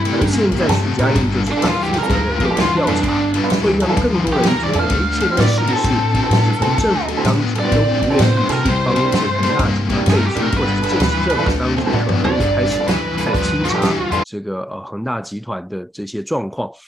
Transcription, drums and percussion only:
0.05 ride
0.21 kick, ride
0.52 kick, ride
0.69 snare, ride
0.99 ride
1.16 kick, ride
1.46 ride
1.62 snare, ride
1.94 snare, ride
2.10 kick, ride
2.40 kick, ride
2.57 snare, ride
2.87 ride
3.03 kick, ride
3.34 ride
3.50 snare, ride
3.80 ride
3.97 kick, ride
4.27 kick, ride
4.43 snare, ride
4.73 ride
4.90 kick, ride
5.20 ride
5.37 snare, ride
5.67 ride
5.84 kick, ride
6.14 kick, ride
6.31 snare, ride
6.62 ride
6.78 kick, ride
7.08 ride
7.25 snare, ride
7.55 ride
7.72 kick, ride
8.02 kick, ride
8.19 snare, ride
8.49 ride
8.65 kick, ride
8.96 ride
9.12 snare, ride
9.43 snare, ride
9.59 kick, ride
9.89 kick, ride
10.06 snare, ride
10.36 ride
10.52 kick, ride
10.83 ride
11.00 snare, ride
11.30 ride
11.46 kick, snare
11.78 high tom
11.93 mid tom
12.09 mid tom
12.25 floor tom
12.40 kick, closed hi-hat
12.71 closed hi-hat
12.87 snare, closed hi-hat
13.18 closed hi-hat
13.34 kick, closed hi-hat
13.65 closed hi-hat
13.82 snare, closed hi-hat
14.12 closed hi-hat

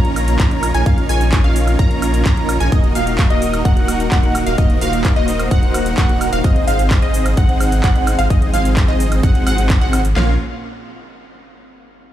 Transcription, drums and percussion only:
0.05 closed hi-hat
0.16 open hi-hat, high woodblock, shaker
0.28 closed hi-hat, shaker
0.39 kick, clap, closed hi-hat, shaker
0.51 closed hi-hat
0.63 open hi-hat, high woodblock, shaker
0.74 closed hi-hat, shaker
0.86 kick, closed hi-hat, shaker
0.98 closed hi-hat
1.09 open hi-hat, shaker
1.21 closed hi-hat, shaker
1.32 kick, clap, closed hi-hat, shaker
1.44 closed hi-hat
1.56 open hi-hat, shaker
1.67 closed hi-hat, high woodblock, shaker
1.79 kick, closed hi-hat, shaker
1.91 closed hi-hat
2.02 open hi-hat, high woodblock, shaker
2.14 closed hi-hat, shaker
2.25 kick, clap, closed hi-hat, shaker
2.37 closed hi-hat
2.49 open hi-hat, high woodblock, shaker
2.60 closed hi-hat, shaker
2.72 kick, closed hi-hat, shaker
2.84 closed hi-hat
2.95 open hi-hat, shaker
3.07 closed hi-hat, shaker
3.18 kick, clap, closed hi-hat, shaker
3.30 closed hi-hat
3.42 open hi-hat, shaker
3.54 closed hi-hat, high woodblock, shaker
3.65 kick, closed hi-hat, shaker
3.77 closed hi-hat
3.88 open hi-hat, high woodblock, shaker
4.00 closed hi-hat, shaker
4.12 kick, clap, closed hi-hat, shaker
4.23 closed hi-hat
4.35 open hi-hat, high woodblock, shaker
4.47 closed hi-hat, shaker
4.58 kick, closed hi-hat, shaker
4.70 closed hi-hat
4.81 open hi-hat, shaker
4.93 closed hi-hat, shaker
5.04 kick, clap, closed hi-hat, shaker
5.16 closed hi-hat
5.28 open hi-hat, shaker
5.39 closed hi-hat, high woodblock, shaker
5.51 kick, closed hi-hat, shaker
5.63 closed hi-hat
5.74 open hi-hat, high woodblock, shaker
5.86 closed hi-hat, shaker
5.98 kick, clap, closed hi-hat, shaker
6.09 closed hi-hat
6.21 open hi-hat, high woodblock, shaker
6.33 closed hi-hat, shaker
6.44 kick, closed hi-hat, shaker
6.56 closed hi-hat
6.68 open hi-hat, shaker
6.79 closed hi-hat, shaker
6.91 kick, clap, closed hi-hat, shaker
7.02 closed hi-hat
7.14 open hi-hat, shaker
7.26 closed hi-hat, high woodblock, shaker
7.37 kick, closed hi-hat, shaker
7.49 closed hi-hat
7.60 open hi-hat, high woodblock, shaker
7.72 closed hi-hat, shaker
7.84 kick, clap, closed hi-hat, shaker
7.95 closed hi-hat
8.07 open hi-hat, high woodblock, shaker
8.19 closed hi-hat, shaker
8.30 kick, closed hi-hat, shaker
8.42 closed hi-hat
8.54 open hi-hat, shaker
8.65 closed hi-hat, shaker
8.77 kick, clap, closed hi-hat, shaker
8.88 clap, closed hi-hat
9.00 open hi-hat, shaker
9.12 closed hi-hat, high woodblock, shaker
9.23 kick, closed hi-hat, shaker
9.35 closed hi-hat
9.47 open hi-hat, high woodblock, shaker
9.58 closed hi-hat, shaker
9.70 kick, clap, closed hi-hat, shaker
9.82 closed hi-hat
9.93 open hi-hat, high woodblock, shaker
10.05 closed hi-hat, shaker
10.16 snare, clap

